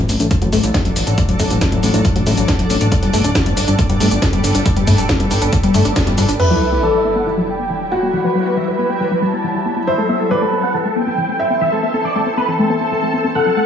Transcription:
Already playing: F#3 D4 A4 D5
0.09 A1 D4, open hi-hat, shaker
0.20 A1 D4, closed hi-hat, shaker
0.31 D3, kick, closed hi-hat, shaker
0.42 A1 F#3, closed hi-hat
0.53 A1 A3, open hi-hat, shaker
0.63 A1 D4, closed hi-hat, shaker
0.74 D3, kick, snare, closed hi-hat, shaker
0.85 A1 F#3, closed hi-hat
0.96 A1 D4, open hi-hat, shaker
1.07 A1 D4, closed hi-hat, shaker
1.18 D3, kick, closed hi-hat, shaker
1.29 A1 F#3, closed hi-hat
1.40 A1 A3, kick, open hi-hat, shaker
1.50 A1 D4, closed hi-hat, shaker
1.61 D3, kick, snare, closed hi-hat, shaker
1.72 A1 F#3, closed hi-hat
1.83 A1 D4, open hi-hat, shaker
1.94 A1 D4, closed hi-hat, shaker
2.05 D3, kick, closed hi-hat, shaker
2.16 A1 F#3, closed hi-hat
2.26 A1 A3, open hi-hat, shaker
2.37 A1 D4, closed hi-hat, shaker
2.48 D3, kick, snare, closed hi-hat, shaker
2.59 A1 F#3, closed hi-hat
2.70 A1 D4, open hi-hat, shaker
2.81 A1 D4, closed hi-hat, shaker
2.92 D3 G3 A4, kick, closed hi-hat, shaker
3.03 G1 G3, closed hi-hat
3.13 G1 A3, open hi-hat, shaker
3.24 D1 D4, closed hi-hat, shaker
3.35 D3, kick, snare, closed hi-hat, shaker
3.46 G1 G3, closed hi-hat
3.57 G1 D4, open hi-hat, shaker
3.68 G1 D4, closed hi-hat, shaker
3.79 D3, kick, closed hi-hat, shaker
3.90 G1 G3, closed hi-hat
4.00 G1 A3, open hi-hat, shaker
4.11 G1 D4, closed hi-hat, shaker
4.22 D3, kick, snare, closed hi-hat, shaker
4.33 G1 G3, closed hi-hat
4.44 G1 D4, open hi-hat, shaker
4.55 G1 D4, closed hi-hat, shaker
4.66 D3, kick, closed hi-hat, shaker
4.76 G1 G3, closed hi-hat
4.87 G1 A3, kick, open hi-hat, shaker
4.98 D1 D4, closed hi-hat, shaker
5.09 D3, kick, snare, closed hi-hat, shaker
5.20 G1 G3, closed hi-hat
5.31 G1 D4, open hi-hat, shaker
5.42 G1 D4, closed hi-hat, shaker
5.53 D3, kick, closed hi-hat, shaker
5.63 G1 G3, closed hi-hat
5.74 G1 A3, open hi-hat, shaker
5.85 G1 D4, closed hi-hat, shaker
5.96 D3, kick, snare, closed hi-hat, shaker
6.07 G1 G3, closed hi-hat
6.18 G1 D4, open hi-hat, shaker
6.29 G1 D4, closed hi-hat, shaker
6.39 E3 F#3 G3 E4 B4 E5, crash, sub drop
6.50 F#3 E4
6.61 G3 E5
6.72 B3 E4
6.83 E3 A4 D5
6.94 F#3 E4
7.05 B3 E4
7.16 B3 F#5
7.26 E3 E4
7.37 F#3 E4
7.48 G3 G5
7.59 B3
7.70 E3
7.81 F#3
7.92 B3 F#4
8.03 B3
8.13 E3 F#5
8.24 F#3 B4
8.35 G3 F#5
8.46 B3 B4
8.57 E3 E5
8.68 F#3 B4
8.79 B3 B4
8.90 B3 G5
9.00 E3 B4
9.11 F#3 B4
9.22 G3 A5
9.33 B3
9.44 E3
9.55 F#3
9.66 B3
9.76 B3
9.87 E3 C4 A4 C5 E5
9.98 A3 A4
10.09 B3 E5
10.20 C4 A4
10.31 E3 B4 D5
10.42 A3 A4
10.53 C4 A4
10.63 C4 F#5
10.74 E3 A4
10.85 A3 A4
10.96 B3 G5
11.07 C4
11.18 E3
11.29 A3
11.39 C4 E5
11.50 C4
11.61 E3 E5
11.72 A3 A4
11.83 B3 E5
11.94 C4 A4
12.05 E3 D5
12.16 A3 A4
12.26 C4 A4
12.37 C4 B4
12.48 E3 A4
12.59 A3 A4
12.70 B3 A4
12.81 C4
12.92 E3
13.02 A3
13.13 C4
13.24 C4
13.35 A2 D3 A3 F#4 A4 F#5
13.46 F#3 A4
13.57 A3 F#5

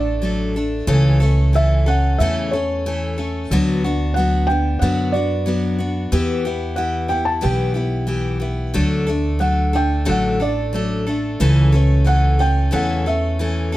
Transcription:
Already playing: A1 A3 D4 A4 D5
0.22 F#3 A3 D4 A4
0.56 A3 D4 A4
0.87 C#2 C#3 E3 A3 C#4 A4
1.20 A3 C#4 A4
1.53 E3 A3 C#4 A4 E5
1.86 A3 C#4 A4 F#5
2.18 E2 C#3 E3 A3 C#4 A4 E5
2.51 C#4 A4 C#5
2.55 A3
2.86 E3 A3 C#4 A4
3.18 A3 C#4 A4
3.51 D2 D3 F#3 B3 D4 F#4
3.84 B3 D4 F#4
4.14 F#3 B3 F#5
4.18 D4 F#4
4.47 D4 G5
4.51 B3
4.79 F#2 D3 F#3 B3 D4 F#5
4.84 F#4
5.12 D4 F#4 D5
5.16 B3
5.46 F#3 B3 D4 F#4
5.79 B3 D4 F#4
6.12 E2 E3 B3 E4 G4
6.45 B3 E4 G4
6.76 E3 B3 E4 G4 F#5
7.08 B3 E4 G4 G5
7.25 A5
7.41 B1 E3 B3 E4 G4 G5
7.74 B3 E4 G4
8.07 E3 B3 E4 G4
8.40 B3 E4 G4
8.74 D2 D3 F#3 A3 D4 A4
9.07 A3 D4 A4
9.39 F#3 A3 D4 A4 F#5
9.73 A3 D4 A4 G5
10.05 A1 D3 F#3 A3 D4 A4
10.09 F#5
10.40 A3 D4 A4 D5
10.73 F#3 A3 D4 A4
11.07 A3 D4 A4
11.40 C#2 C#3 E3 A3 C#4 A4
11.72 A3 C#4 A4
12.05 E3 A3 C#4 A4 F#5
12.39 A3 C#4 A4 G5
12.71 E2 C#3 E3 A3 C#4 A4 F#5
13.06 A3 C#4 A4 E5
13.39 E3 A3 C#4 A4
13.72 C#4 A4

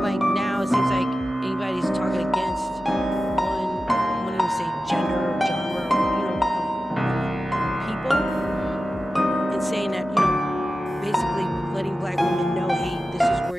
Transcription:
Already playing: B1 B2 G3 D4 G4 D5 D#5 F5 D#6
0.21 D6
0.71 C2 C3 C6
1.83 G3 C4 D#4
2.34 A#5
2.86 G3 C4 D#4 G#5
3.38 A#5
3.87 D#2 C6
3.92 D#1
4.40 A#5
4.90 G3 C4 D#4 G#5
5.41 G5
5.91 G3 C4 D#4 C6
6.42 A#5
6.90 C1
6.96 C2
7.52 C6
8.11 G3 C4 D#4 F6
9.15 G3 C4 D#4 D#6
10.17 D1 D2 D6
11.14 F3 A#3 F4 A#5
12.18 F3 A#3 F4 G#5
12.69 G5
13.20 C1 C2 F5

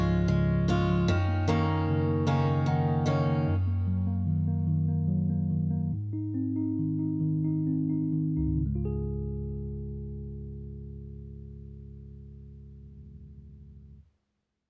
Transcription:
Already playing: C#2 G#2 C#3 F3 G#3 C#4 F4
0.08 F3
0.28 C#3 G#3
0.50 F3
0.68 G#2 G#3 C#4 F4
0.89 F3
1.08 F#2 D#3 C#4
1.28 A#3
1.48 D#3 A#3 C#4
1.69 A#3
1.88 C#3
2.08 A#3
2.27 C#3 D#3 A#3 C#4 G#5
2.48 A#3
2.66 D#3 F#5
2.88 A#3 D#5
3.06 C#3 D#3 A#3 C#4 C#5
3.28 A#3
3.48 F#2
3.67 A#3
3.87 F#3
4.07 A#3
4.27 D#3
4.48 A#3
4.67 D#3
4.88 A#3
5.08 F#3
5.30 A#3
5.50 D#3
5.71 A#3
5.93 G#2
6.13 D#4
6.34 C4
6.56 D#4
6.79 D#3
6.99 D#4
7.21 D#3
7.44 D#4
7.67 C4
7.89 D#4
8.13 D#3
8.37 C#2 D#4
8.47 G#2
8.56 C#3
8.66 G#3
8.75 F4
8.85 G#4

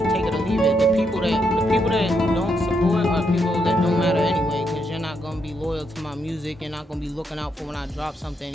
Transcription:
Already playing: A2 A3
0.04 A4
0.23 B4
0.32 B4
0.39 B4
0.49 A3
0.58 C#5
0.70 C#5
0.79 C#5
0.89 A3
0.98 B4
1.07 B4
1.16 B4
1.24 A3
1.32 A4
1.42 A4
1.51 A4
1.60 A2
1.70 A4
1.87 A4
1.99 F3
2.10 E4
2.19 E4
2.28 E4
2.49 F4
2.60 F4
2.70 F4
2.81 F3
2.93 G#4
3.04 G#4
3.17 G#4
3.27 F3
3.42 A4
3.54 A4
3.65 A2 A4
3.77 F3
3.81 E3
3.91 A4
3.97 C#4
4.03 A4
4.14 E4 A4
4.30 A4

